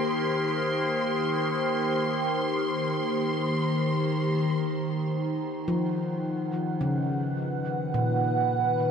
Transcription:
0.00 8.90 D#3 medium
0.00 4.53 A#3 medium
0.00 4.54 G4 medium
0.00 4.53 C5 medium
0.00 4.57 C6 medium
5.12 8.90 F#5 medium
5.68 7.03 F3 medium
6.74 8.90 B4 medium
6.81 8.16 C#3 medium
7.94 8.90 A#2 medium

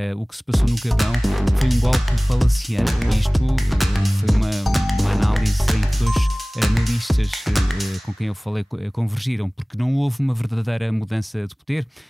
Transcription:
0.54 0.65 G1 loud
0.54 kick loud
0.54 closed hi-hat medium
0.54 shaker medium
0.68 closed hi-hat soft
0.68 open hi-hat medium
0.77 open hi-hat loud
0.77 shaker medium
0.91 1.22 A1 loud
0.91 closed hi-hat medium
1.00 kick loud
1.00 snare loud
1.00 clap loud
1.00 closed hi-hat medium
1.00 shaker medium
1.14 finger snap medium
1.24 1.59 G1 loud
1.24 open hi-hat loud
1.24 shaker medium
1.38 closed hi-hat soft
1.47 kick loud
1.47 closed hi-hat medium
1.47 shaker medium
1.61 1.83 G1 loud
1.61 finger snap medium
1.61 snare soft
1.61 closed hi-hat soft
1.71 open hi-hat loud
1.71 shaker medium
1.85 2.06 G1 medium
1.85 snare medium
1.85 closed hi-hat soft
1.94 kick loud
1.94 snare loud
1.94 clap loud
1.94 closed hi-hat medium
1.94 shaker medium
2.08 2.53 G1 loud
2.08 finger snap medium
2.08 closed hi-hat soft
2.18 open hi-hat medium
2.18 open hi-hat loud
2.32 closed hi-hat medium
2.32 closed hi-hat soft
2.41 kick loud
2.41 closed hi-hat medium
2.41 shaker medium
2.55 open hi-hat medium
2.65 open hi-hat loud
2.65 shaker medium
2.78 3.10 A#1 loud
2.78 closed hi-hat medium
2.87 kick loud
2.87 snare loud
2.87 clap loud
2.87 closed hi-hat medium
2.87 shaker medium
3.02 finger snap medium
3.02 kick medium
3.11 3.23 F1 loud
3.11 open hi-hat loud
3.11 shaker medium
3.25 3.47 G1 loud
3.25 closed hi-hat soft
3.35 kick loud
3.35 closed hi-hat medium
3.35 shaker medium
3.49 3.70 G1 loud
3.49 closed hi-hat soft
3.58 finger snap medium
3.58 open hi-hat loud
3.58 shaker medium
3.72 3.93 G1 medium
3.72 kick medium
3.72 clap soft
3.72 closed hi-hat soft
3.81 kick loud
3.81 snare loud
3.81 clap loud
3.81 closed hi-hat medium
3.81 shaker medium
3.96 4.27 G2 loud
3.96 finger snap medium
3.96 closed hi-hat soft
4.05 open hi-hat loud
4.05 shaker medium
4.19 closed hi-hat medium
4.28 4.40 G1 loud
4.28 kick loud
4.28 closed hi-hat medium
4.28 shekere medium
4.28 shaker medium
4.42 closed hi-hat soft
4.42 open hi-hat medium
4.42 shekere soft
4.52 open hi-hat loud
4.52 shaker medium
4.52 shekere medium
4.66 4.97 A1 medium
4.66 4.72 G5 medium
4.66 closed hi-hat medium
4.66 shekere soft
4.75 4.84 G5 medium
4.75 kick loud
4.75 snare loud
4.75 clap loud
4.75 closed hi-hat medium
4.75 shekere medium
4.75 shaker medium
4.89 finger snap medium
4.89 shekere soft
4.99 5.34 G1 loud
4.99 open hi-hat loud
4.99 shekere loud
4.99 shaker medium
5.13 closed hi-hat soft
5.13 shekere soft
5.22 kick loud
5.22 closed hi-hat medium
5.22 shaker medium
5.22 shekere medium
5.36 5.58 G1 loud
5.36 finger snap medium
5.36 snare soft
5.36 closed hi-hat soft
5.36 shekere soft
5.46 open hi-hat loud
5.46 shekere loud
5.46 shaker medium
5.60 5.81 G1 loud
5.60 snare medium
5.60 closed hi-hat soft
5.60 shekere soft
5.69 kick loud
5.69 snare loud
5.69 clap loud
5.69 closed hi-hat medium
5.69 shekere medium
5.69 shaker medium
5.83 6.15 G1 loud
5.83 finger snap medium
5.83 closed hi-hat soft
5.93 open hi-hat medium
5.93 open hi-hat loud
5.93 shekere loud
6.06 6.13 C6 medium
6.06 closed hi-hat soft
6.06 closed hi-hat medium
6.06 shekere soft
6.15 6.25 C6 medium
6.15 kick loud
6.15 closed hi-hat medium
6.15 shekere soft
6.30 open hi-hat medium
6.30 shekere soft
6.40 open hi-hat loud
6.40 shekere loud
6.53 closed hi-hat medium
6.53 shekere soft
6.63 kick loud
6.63 clap loud
6.63 closed hi-hat medium
6.77 finger snap medium
6.77 kick medium
6.77 shekere soft
6.86 open hi-hat loud
6.86 shekere loud
7.00 closed hi-hat soft
7.00 shekere soft
7.09 kick loud
7.09 closed hi-hat medium
7.09 shekere medium
7.24 closed hi-hat soft
7.24 shekere soft
7.33 finger snap medium
7.33 open hi-hat loud
7.33 shekere loud
7.47 kick medium
7.47 clap soft
7.47 closed hi-hat soft
7.47 shekere soft
7.56 kick loud
7.56 clap loud
7.56 closed hi-hat medium
7.56 shekere medium
7.71 finger snap medium
7.71 closed hi-hat soft
7.80 open hi-hat loud
7.80 shekere loud
7.94 closed hi-hat medium
7.94 shekere soft

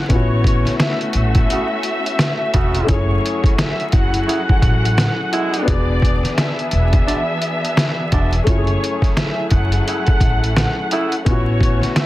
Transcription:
0.00 0.11 G#4 medium
0.08 0.64 A1 loud
0.08 2.86 A3 medium
0.08 2.84 B3 medium
0.08 2.86 C#4 medium
0.08 2.85 C#4 medium
0.08 2.86 F#4 loud
0.08 0.75 C#5 loud
0.08 0.76 C#6 medium
0.08 kick loud
0.08 closed hi-hat loud
0.13 2.87 E4 medium
0.13 2.88 F#4 medium
0.44 kick loud
0.44 closed hi-hat medium
0.65 snare soft
0.65 closed hi-hat medium
0.79 1.11 E5 medium
0.79 1.11 E6 medium
0.79 snare loud
0.79 closed hi-hat medium
1.01 closed hi-hat soft
1.13 1.42 A1 medium
1.13 2.85 E5 loud
1.13 2.85 E6 medium
1.13 closed hi-hat medium
1.35 kick medium
1.35 closed hi-hat medium
1.50 1.67 C#3 medium
1.50 1.67 A3 medium
1.50 1.67 F#4 medium
1.50 closed hi-hat medium
1.83 closed hi-hat medium
2.06 closed hi-hat medium
2.19 snare loud
2.19 closed hi-hat medium
2.54 2.81 E1 medium
2.54 3.01 C#3 loud
2.54 3.01 A3 loud
2.54 3.01 F#4 loud
2.54 kick loud
2.54 closed hi-hat medium
2.75 closed hi-hat medium
2.84 5.61 A3 medium
2.84 5.63 C#4 medium
2.89 3.16 F#1 loud
2.89 5.65 F#3 medium
2.89 5.64 E4 medium
2.89 5.65 E4 medium
2.89 5.65 F#4 medium
2.89 11.22 G#4 medium
2.89 5.65 G#4 medium
2.89 3.54 C#5 loud
2.89 3.55 C#6 medium
2.89 kick loud
2.89 closed hi-hat loud
3.26 closed hi-hat medium
3.44 kick loud
3.44 closed hi-hat medium
3.58 3.90 E5 medium
3.58 3.91 E6 medium
3.58 snare loud
3.58 closed hi-hat medium
3.80 closed hi-hat soft
3.92 4.20 F#1 medium
3.92 5.64 F#5 loud
3.92 5.65 F#6 medium
3.92 kick loud
3.92 closed hi-hat medium
4.14 closed hi-hat medium
4.26 4.42 C#3 medium
4.26 4.42 A3 medium
4.26 4.42 E4 medium
4.26 closed hi-hat medium
4.49 kick medium
4.62 5.06 A1 medium
4.62 kick loud
4.62 closed hi-hat medium
4.85 closed hi-hat medium
4.98 snare loud
4.98 closed hi-hat loud
5.32 5.80 B2 loud
5.32 5.80 G#3 loud
5.32 5.80 E4 loud
5.32 closed hi-hat medium
5.54 closed hi-hat medium
5.62 8.40 B3 medium
5.62 8.41 D4 medium
5.67 6.22 E1 loud
5.67 8.44 E3 medium
5.67 8.44 B3 medium
5.67 8.44 D4 medium
5.67 8.43 F#4 medium
5.67 8.44 G#4 medium
5.67 6.34 D5 loud
5.67 6.34 D6 medium
5.67 kick loud
5.67 closed hi-hat loud
6.02 kick loud
6.02 closed hi-hat medium
6.23 snare soft
6.23 closed hi-hat medium
6.37 6.68 E5 medium
6.37 6.69 E6 medium
6.37 snare loud
6.37 closed hi-hat medium
6.59 closed hi-hat soft
6.71 7.00 E1 loud
6.71 8.42 E5 loud
6.71 8.42 E6 medium
6.71 closed hi-hat medium
6.93 kick medium
6.93 closed hi-hat medium
7.07 7.23 B2 medium
7.07 7.23 G#3 medium
7.07 7.23 D4 loud
7.07 closed hi-hat medium
7.42 closed hi-hat medium
7.65 closed hi-hat medium
7.77 snare loud
7.77 closed hi-hat loud
8.12 8.39 E1 medium
8.12 8.34 B2 loud
8.12 8.34 G#3 loud
8.12 8.34 D4 loud
8.12 kick loud
8.12 closed hi-hat medium
8.33 closed hi-hat medium
8.44 8.74 F#1 loud
8.44 11.23 F#3 medium
8.44 11.21 A3 medium
8.44 11.23 A3 loud
8.44 11.22 C#4 medium
8.44 11.23 E4 medium
8.44 9.12 C#5 loud
8.44 9.13 C#6 medium
8.44 kick loud
8.44 closed hi-hat loud
8.49 11.23 E4 medium
8.49 8.57 F#4 medium
8.57 11.27 G#4 medium
8.67 closed hi-hat soft
8.84 closed hi-hat medium
9.02 kick loud
9.02 snare soft
9.02 closed hi-hat medium
9.17 9.48 E5 medium
9.17 9.49 E6 medium
9.17 snare loud
9.17 closed hi-hat medium
9.50 9.79 F#1 medium
9.50 11.22 F#5 loud
9.50 11.22 F#6 medium
9.50 kick medium
9.50 closed hi-hat medium
9.72 closed hi-hat medium
9.87 10.03 C#3 medium
9.87 10.03 A3 medium
9.87 10.03 E4 medium
9.87 closed hi-hat medium
10.07 kick medium
10.07 closed hi-hat soft
10.21 10.64 A1 medium
10.21 kick loud
10.21 closed hi-hat medium
10.44 closed hi-hat medium
10.57 snare loud
10.57 closed hi-hat medium
10.91 11.14 C#3 loud
10.91 11.14 A3 loud
10.91 11.14 E4 loud
10.91 closed hi-hat medium
11.12 closed hi-hat medium
11.25 11.80 A1 loud
11.25 12.05 A3 medium
11.25 12.05 B3 medium
11.25 12.05 C#4 medium
11.25 12.05 F#4 loud
11.25 11.92 C#5 loud
11.25 11.92 C#6 medium
11.25 kick loud
11.25 closed hi-hat loud
11.29 12.05 E4 medium
11.29 12.05 F#4 medium
11.61 kick loud
11.61 closed hi-hat medium
11.82 snare soft
11.82 closed hi-hat medium
11.96 12.05 E5 medium
11.96 12.05 E6 medium
11.96 snare loud
11.96 closed hi-hat medium

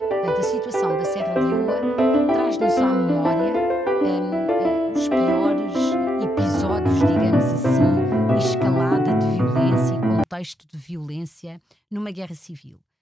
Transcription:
0.11 0.26 G4 medium
0.11 0.72 D5 medium
0.28 0.42 B4 medium
0.43 0.62 A4 medium
0.74 1.34 G4 medium
0.74 0.89 B4 medium
0.90 1.05 C5 medium
1.04 1.20 D5 medium
1.20 1.35 E5 medium
1.36 1.51 C4 medium
1.36 1.55 G4 medium
1.36 1.55 C5 medium
1.52 1.71 A3 medium
1.68 1.87 B4 medium
1.68 1.87 D5 medium
1.83 1.98 B3 medium
1.98 2.14 C4 medium
1.98 2.18 A4 medium
1.98 2.18 E5 medium
2.14 2.29 D4 medium
2.29 2.48 E4 medium
2.29 2.48 G4 medium
2.29 2.48 G5 medium
2.61 2.76 F4 medium
2.61 2.81 A4 medium
2.61 3.22 F5 medium
2.77 2.96 C4 medium
2.92 3.12 B4 medium
3.09 3.23 D4 medium
3.25 3.44 E4 medium
3.25 3.39 C5 medium
3.25 3.85 A5 medium
3.39 3.54 B4 medium
3.54 3.74 F4 medium
3.54 3.70 A4 medium
3.70 3.85 C5 medium
3.86 4.02 G4 medium
3.86 4.47 B4 medium
3.86 4.47 G5 medium
4.01 4.20 D4 medium
4.32 4.48 E4 medium
4.48 4.64 F4 medium
4.48 5.09 A4 medium
4.48 5.09 D5 medium
4.65 4.84 E4 medium
4.95 5.11 D4 medium
5.11 5.27 C4 medium
5.11 5.72 G4 medium
5.11 6.34 E5 medium
5.28 5.43 E4 medium
5.44 5.63 D4 medium
5.75 6.36 C4 medium
5.75 5.90 E4 medium
5.92 6.06 F4 medium
6.07 6.22 G4 medium
6.22 6.37 A4 medium
6.37 6.53 G2 medium
6.37 6.57 D4 medium
6.37 6.99 D5 medium
6.54 6.73 E2 medium
6.69 6.89 F#4 medium
6.85 7.00 F#2 medium
7.00 7.16 G2 medium
7.00 7.20 E4 medium
7.00 7.20 B4 medium
7.16 7.32 A2 medium
7.33 7.53 B2 medium
7.33 7.52 D4 medium
7.33 7.52 D5 medium
7.64 7.80 C3 medium
7.64 7.84 E4 medium
7.64 8.26 C5 medium
7.80 8.00 G2 medium
7.97 8.16 F#4 medium
8.12 8.27 A2 medium
8.29 8.49 B2 medium
8.29 8.44 G4 medium
8.29 8.90 E5 medium
8.45 8.60 F#4 medium
8.60 8.80 C3 medium
8.60 8.75 E4 medium
8.76 8.91 G4 medium
8.91 9.07 D3 medium
8.91 9.53 F#4 medium
8.91 10.15 F#5 medium
9.08 9.28 A2 medium
9.39 9.55 B2 medium
9.55 9.71 C3 medium
9.55 10.17 E4 medium
9.72 9.91 B2 medium
10.03 10.18 A2 medium
10.18 10.24 G2 medium
10.18 10.24 D4 medium
10.18 10.24 G5 medium

